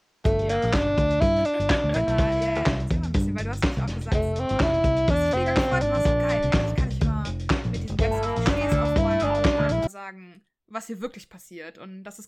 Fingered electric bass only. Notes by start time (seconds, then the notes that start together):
0.26 G1
0.63 A#1
0.73 G1
0.98 D2
1.22 G2
1.59 G1
1.84 D2
1.94 A#1
2.07 B1
2.19 C2
2.56 D2
2.67 C2
2.91 E2
3.15 G2
3.39 G1
3.77 C2
3.87 F1
4.02 E1
4.12 F1
4.50 G1
4.60 F1
4.85 C2
5.08 E2
5.33 F1
5.72 C2
5.82 G#1
5.96 A1
6.05 A#1
6.44 C2
6.54 A1
6.78 C2
7.02 D2
7.27 F1
7.65 A#1
7.75 F1
7.89 F#1
7.99 G1
8.37 A#1
8.48 G1
8.72 D2
8.96 G2
9.22 G1
9.60 D2
9.70 A#1
9.84 B1